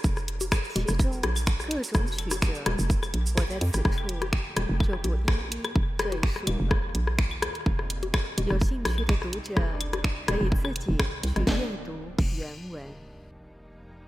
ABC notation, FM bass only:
X:1
M:4/4
L:1/16
Q:"Swing 16ths" 1/4=126
K:Bbm
V:1 name="FM bass" clef=bass
F,,,4- F,,, z E,,, F,,,3 B,,,4- B,,, z | F,,,4- F,,, z E,,, F,,,3 B,,,4 F,, A,,, | F,,,4- F,,, z E,,, F,,,3 B,,,4- B,,, z | F,,,4- F,,, z E,,, F,,,3 B,,,4- B,,, z |
F,,,4- F,,, z E,,, F,,,3 B,,,4- B,,, z | F,,,4- F,,, z E,,, F,,,4 F,,, z2 C,, A,,, | F,,, z4 z F,,,2 z8 |]